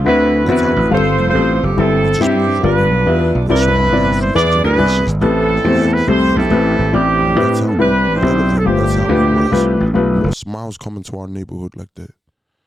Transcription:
0.05 D2 D3 C4 E4 F#4 B4 E5
0.48 E2 C4 E4 F#4 B4 E5
0.76 A1
0.90 G1 G2 C4 F4 G4 A4 C5 F5
1.20 F1
1.28 F4 A4 C5
1.33 A1 C4 G4 A4 C5
1.63 F#1 G4
1.77 G1 G2 C4 E4 G4 A4 E5
2.20 G2 C4 E4 G4 E5
2.63 G1 G2 B3 D4 F4 G4 B4 D5
2.91 B1
3.06 E2 B3 F4 G4 E5
3.35 B1
3.49 C2 C3 C4 D4 E4 B4 D5
3.92 G1 C4 E4 B4 D5
4.22 C5
4.35 E2 E3 B3 E4 G#4 B4 D5
4.63 D2 D4 G#4 B4
4.78 C2 B3 E4 G#4 D5
5.07 G#1
5.21 A1 A2 A3 C4 E4 G4 A4 B4
5.64 E2 A3 C4 G4 C5
5.94 B4
6.07 C2 A3 C4 E4 G4 A4 C5
6.36 B1 C4 E4 A4
6.50 A1 A3 C4 G4 B4
6.79 G#1
6.93 A1 A2 C4 D4 E4 G4 D5
7.36 A2 C4 E4 G4 B4
7.65 A4
7.79 C2 C4 D4 E4 G4 B4
8.08 A1
8.15 E4 G4 C5
8.22 B1 C4 E4 G4 C5
8.59 A4
8.65 G1 G2 A3 C4 D4 F4 G4 C5
9.08 D2 A3 F4 G4 B4
9.51 C2 A3 F4 G4 B4
9.80 A1
9.94 B1 A3 F4 G4 B4
10.24 F#1

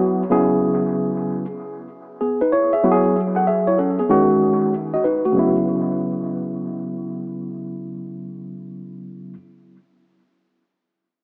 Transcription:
Already playing: F#3 B3 E4 F#4
0.30 C#3 F#3 B3 E4 G#4
2.21 B3 G#4
2.41 D#4 B4
2.52 E4 C#5
2.73 G#4 E5
2.83 F#3 B3 E4 F#4
2.92 G#4
3.36 A4 F#5
3.47 G#4 E5
3.67 E4 C#5
3.78 C#4 A4
3.99 B3 G#4
4.09 D#3 G#3 C#4 F#4
4.94 F#4 D#5
5.04 D#4 B4
5.25 A3 F#4
5.32 C#3 F#3
5.37 B3 E4

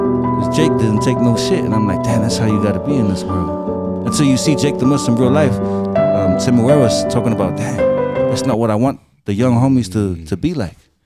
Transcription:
Already playing: E2 G3 B3 G4 E5 B5
0.04 B2
0.24 B5
0.42 E5
0.59 B2 G4
0.79 B2
0.96 G3 B5
1.16 E5
1.35 B3 G4
1.53 B2
1.72 B5
1.93 E5
2.10 F#2 D5
2.30 A4
2.50 A3 D6
2.69 D5
2.89 F#3 A4
3.10 F#3
3.29 D4 D6
3.48 D5
3.67 F#2 A4
3.86 F#3
4.07 A3 D6
4.26 D5
4.45 F#3 A4
4.65 F#3
4.84 D4 D6
5.04 D5
5.22 G2
5.61 G3
5.96 D3 E5
6.35 B3
6.69 D3 D5
7.06 G3
7.43 D3
7.78 B3 C5
7.97 B4
8.15 C3 C5

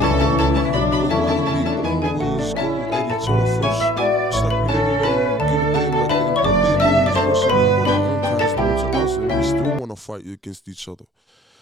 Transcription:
0.01 C#2 C#3 E3 C#4 E4 A4 A5 C#6
0.11 A3
0.20 C#4 E4 A5
0.29 E4
0.37 C#2 C#4 E4 A4 A5
0.47 C#5
0.55 C#4 E4 E5 A5
0.65 E4 E5 A5
0.74 B1 B2 F#3 D4 F#4 D5 B5 D6
0.83 F#3
0.91 D4 F#4 B5
1.01 F#4
1.10 E2 E3 A3 C#4 E4 A4 E5 A5 C#6
1.20 C#4
1.28 C#4 E4 A5
1.38 A4
1.46 E2 C#4 E4 C#5 A5
1.56 E5
1.65 C#4 D4 E4 A5
1.74 C#6
1.83 E2 E3 G#3 B3 E4 G#4 G#5 B5
1.92 B3
2.01 B3 D4 E4 G#4 G#5
2.11 G#4
2.19 A1 A2 A3 F#4 F#5
2.37 C#4 D4 D5
2.55 C#4 E4 A4 E5 A5
2.73 C#5
2.91 C#4 E4 G#4 E5 G#5 A5
3.09 A4 C#5 A5
3.26 A1 A2 F#4 B4 B5
3.45 B3
3.62 G#3 B3 E4 G#4 C#5 G#5 C#6
3.80 B4 E5 E6
3.96 G#3 B3 E4 F#4 D5 E5 G#5 D6
4.16 B4
4.33 A1 A2 E4 C#5 C#6
4.50 C#4 B4 B5
4.68 C#4 E4 A4 A5
4.86 C#5
5.03 C#4 E4 B4 E5 A5 B5
5.22 C#5
5.38 D2 D3 D4 A4 A5
5.57 D4
5.74 D4 F#4 A4 A5
5.92 A4 D5 A5
6.09 D4 E4 F#4 B4 F#5 A5 B5
6.27 D5
6.36 C#5 C#6
6.44 F#1 F#2 D4 D5 D6
6.63 C4
6.80 C4 D4 A4 E5 A5 E6
6.98 C5
7.06 D5 D6
7.15 A3 C4 D4 C5 D5 A5 C6
7.33 C5
7.42 C5 C6
7.50 G1 G2 B3 B4 B5
7.68 B3
7.85 B3 D4 G4 B4 G5 B5
8.04 B4
8.22 B3 D4 D5 G5
8.39 A4 B4 A5
8.57 C2 C3 E4 G4 G5
8.75 C4
8.93 C4 E4 F#4 F#5 G5
9.11 C5
9.22 F#4
9.28 C#2 C#3 A#3 C#4 E4 G4 E5 G5
9.48 E4 G4
9.64 D2 D3 A3 D4 D5

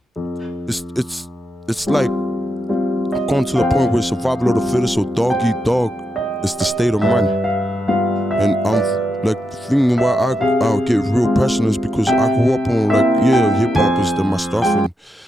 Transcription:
0.16 F2
1.87 G3 C4 F4
2.69 G3 C4 F4
3.12 D#5
3.56 F2 C5 F5
3.62 G5
3.70 C5 F5
4.45 G3 C4 F4
5.30 C5 G5
6.16 D#5
6.60 D#5
7.02 G2 B4 E5
7.44 F5
7.88 G3 B3 F4 F5
8.31 E5
8.72 B4 D5
9.98 E5
10.40 C3 G#4 F5
11.23 G#3 C4 F4
12.07 C3 E5 G5
12.90 A#3 C4 E4 E5
13.33 G5
13.76 F2 C5 G#5
14.62 G#3 F4 G5

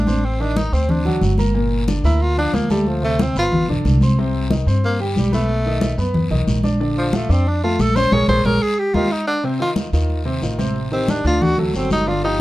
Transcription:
Already playing: A1 D4
0.07 C4 C5 C6, high conga, short guiro
0.24 C4, high conga, long guiro
0.40 D#3 D4 D#4 D#5, high conga
0.56 D#4, high conga, short guiro
0.72 D2 C4 C5 C6, high conga, short guiro
0.89 D4, high conga, low conga, long guiro
1.05 F#3 F#4 F#5, high conga, low conga
1.21 G1, high conga, short guiro
1.38 A#3 A#4 A#5, high conga, short guiro
1.54 A#2 A#3 A#4, high conga, long guiro
1.72 high conga
1.88 D3 D4 D5, high conga, short guiro
2.04 D2 A#3 E4 A#4 A#5, high conga, short guiro
2.20 F4, high conga, long guiro
2.37 F3 D4 F4 F5, high conga
2.52 D2 A#3, high conga, short guiro
2.70 G3 A3 A4 A5, high conga, short guiro
2.86 F3, high conga, long guiro
3.02 C3 A3 C4 C5, high conga
3.19 C4, high conga, short guiro
3.35 G1 B3 F4 B4 B5, high conga, short guiro
3.52 high conga, low conga, long guiro
3.68 B1 D3 D4 D5, high conga, low conga
3.85 C2, high conga, short guiro
4.01 C4 C5 C6, high conga, short guiro
4.18 C3 C4 C5, high conga, long guiro
4.34 high conga
4.50 D#3 D#4 D#5, high conga, short guiro
4.67 G2 C4 C5 C6, high conga, short guiro
4.84 A#3, high conga, long guiro
5.00 D3 G3 G4 G5, high conga
5.16 B1 G3, high conga, short guiro
5.32 A3 B3 B4 B5, high conga, short guiro
5.49 high conga, long guiro
5.65 D#3 D#4 D#5, high conga
5.81 high conga, short guiro
5.98 F#2 B3 B4 B5, high conga, short guiro
6.14 high conga, low conga, long guiro
6.30 B1 D#3 D#4 D#5, high conga, low conga
6.47 A#1, high conga, short guiro
6.63 D4 D5 D6, high conga, short guiro
6.80 D3 D4 D5, high conga, long guiro
6.97 F3, high conga
7.13 F3 A3 F4 F5, high conga, short guiro
7.29 F2 C4 D4 D5 D6, high conga, short guiro
7.46 D4, high conga, long guiro
7.63 A3 F4 A4 A5, high conga
7.79 A#1 A4, high conga, short guiro
7.96 C#4 C5 C#5 C#6, high conga, short guiro
8.12 A#1 G#4 A#4 C#5, high conga, long guiro
8.28 A#1 G#4 A#4 C5 C#5, high conga, long guiro
8.45 A#1 G#4 A#4 C#5, high conga, long guiro
8.63 G#4
8.79 G4
8.94 D#2 D#4 F4 G4 A#4, high conga, long guiro
9.12 D#4
9.27 D4
9.44 C3 C4 C5, high conga, long guiro
9.60 D#3 D#4 F4, high conga
9.76 high conga, short guiro
9.93 D#2 D#3 D#4 F4, short guiro
10.09 high conga, long guiro
10.25 C3 C4 C5, high conga
10.42 A1 D#3 D#4 F4, high conga, short guiro
10.59 C3 C4 C5, high conga, short guiro
10.75 high conga, long guiro
10.91 D#3 C4 D#4 G4, high conga
11.08 D4, high conga, short guiro
11.24 D2 D3 D4 F4 D5, high conga, short guiro
11.41 F#4, high conga, low conga, long guiro
11.58 F#3 A3 F#4 A4, high conga, low conga
11.73 G1 F#3 C4 F#4 A4, high conga, short guiro
11.91 D#4, high conga, short guiro
12.07 D3 D4 F4 D5, high conga, long guiro
12.24 F3 D#4 F4 G4, high conga

